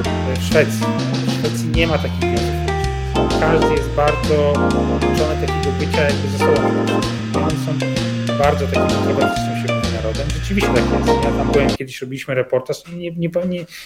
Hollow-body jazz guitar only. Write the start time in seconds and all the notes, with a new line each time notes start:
0.05 F3 A3 D#4 G4
0.81 A#3 D4 E4
2.22 F4
2.68 G4
3.16 A4
3.62 A#4
4.08 C5
5.02 F4
5.48 G4
5.94 A4
6.41 A#4
6.89 C5
7.82 C5
8.29 D5
8.76 D#5
9.22 F5
9.69 D5
10.63 G#4
11.08 A#4
11.54 C5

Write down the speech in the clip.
e, w Szwecji. Nie? W Szwecji nie ma takich więzów rodzinnych. Tam każdy jest bardzo uczony takiego bycia jakby ze sobą przede wszystkim. Nie? Oni są bardzo takim introwertycznym się mówi narodem. Rzeczywiście tak jest. Ja tam byłem kiedyś, robiliśmy reportaż nie, nie, nie,